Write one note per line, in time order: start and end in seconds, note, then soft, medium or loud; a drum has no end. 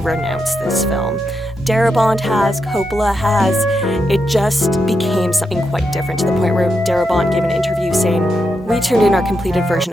0.00 0.74 F1 medium
0.00 0.30 F5 medium
0.29 0.71 D#5 medium
0.39 closed hi-hat medium
0.64 0.77 G3 medium
0.64 0.77 C4 medium
0.64 0.78 F4 medium
0.64 0.78 A#4 medium
0.64 open hi-hat soft
0.69 1.46 C#5 medium
0.78 1.54 A#1 medium
0.78 open hi-hat soft
1.18 closed hi-hat medium
1.57 2.33 F1 medium
1.57 open hi-hat soft
1.70 snare soft
1.84 snare soft
1.90 2.23 D#5 medium
1.97 closed hi-hat medium
2.23 2.36 G#3 medium
2.23 2.36 C#4 medium
2.23 2.36 F#4 medium
2.23 2.36 A#4 medium
2.23 open hi-hat soft
2.36 2.73 C#2 medium
2.36 open hi-hat soft
2.41 2.47 E5 loud
2.66 3.01 F#5 medium
2.76 3.13 B1 medium
2.76 closed hi-hat medium
3.01 open hi-hat soft
3.15 3.91 G#1 medium
3.15 open hi-hat soft
3.19 3.41 E5 medium
3.40 3.85 C#5 medium
3.40 snare medium
3.40 ride medium
3.81 3.94 F#3 medium
3.81 3.94 B3 medium
3.81 3.94 E4 medium
3.81 3.94 G#4 medium
3.81 4.61 A#4 medium
3.94 4.70 C#2 medium
3.94 open hi-hat soft
4.34 closed hi-hat medium
4.60 5.11 F#3 medium
4.60 5.11 B3 medium
4.60 5.11 E4 medium
4.60 5.11 G#4 medium
4.74 5.49 G#2 medium
4.74 open hi-hat soft
5.02 5.37 D#5 medium
5.13 closed hi-hat medium
5.39 open hi-hat soft
5.52 6.28 C#2 medium
5.52 5.61 E5 medium
5.52 snare soft
5.52 open hi-hat soft
5.78 6.16 F#5 medium
5.78 kick medium
5.78 ride medium
6.17 6.69 F#3 medium
6.17 6.69 B3 medium
6.17 6.69 E4 medium
6.17 6.69 G#4 medium
6.17 8.13 E5 loud
6.17 open hi-hat soft
6.31 6.93 G#1 medium
6.31 open hi-hat soft
6.70 closed hi-hat medium
6.96 muted upright bass stroke soft
6.96 open hi-hat soft
7.11 7.86 C#2 medium
7.11 7.34 F#3 medium
7.11 7.34 B3 medium
7.11 7.34 E4 medium
7.11 7.35 G#4 medium
7.11 open hi-hat soft
7.50 closed hi-hat medium
7.76 open hi-hat soft
7.89 8.51 G#1 medium
7.89 8.50 F#3 medium
7.89 8.51 B3 medium
7.89 8.51 D#4 medium
7.89 8.51 G#4 medium
7.89 open hi-hat soft
8.13 8.51 D#3 medium
8.17 8.53 D#5 medium
8.30 closed hi-hat medium
8.55 muted upright bass stroke soft
8.67 9.44 A#1 medium
8.67 8.75 F3 medium
8.67 8.76 F5 loud
8.67 open hi-hat soft
8.85 8.95 F#3 medium
8.85 8.97 F#5 medium
8.94 9.08 F3 medium
8.94 9.34 G3 medium
8.94 9.08 A#3 medium
8.94 9.08 D#4 medium
8.94 9.08 G#4 medium
8.94 9.35 G5 medium
8.94 snare medium
8.94 ride medium
9.33 open hi-hat soft
9.47 9.84 F1 medium
9.47 9.75 F3 medium
9.47 9.75 F5 medium
9.47 open hi-hat soft
9.74 9.84 C#3 medium
9.74 9.84 C#5 medium